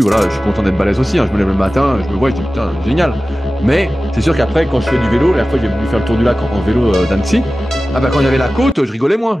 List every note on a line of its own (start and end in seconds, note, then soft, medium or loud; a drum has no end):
0.00 0.11 E5 medium
0.00 closed hi-hat soft
0.08 8.72 C#4 medium
0.08 4.84 C#4 medium
0.08 4.83 E4 medium
0.08 4.83 G#4 medium
0.08 4.84 B4 medium
0.08 closed hi-hat soft
0.12 8.72 C#2 medium
0.12 8.72 B4 medium
0.12 8.72 E5 medium
0.12 8.72 C#6 medium
0.12 closed hi-hat soft
0.17 closed hi-hat soft
0.21 8.72 G#4 medium
0.21 closed hi-hat soft
0.48 8.72 C#5 medium
1.40 8.72 E5 medium
4.87 8.72 C#4 medium
4.87 8.72 E4 medium
4.87 8.72 G#4 medium
4.87 8.72 B4 medium
6.94 7.12 C#5 medium
7.71 7.85 E5 medium
8.12 8.72 B4 medium
8.43 swell medium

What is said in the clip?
Voilà, je suis content d'être balèze aussi. hein. Je me lève le matin, je me vois, je dis putain, génial. Mais c'est sûr qu'après, quand je fais du vélo, la dernière fois, j'ai voulu faire le tour du lac en, en vélo euh, d'Annecy. Ah bah quand avait la côte, je rigolais moins.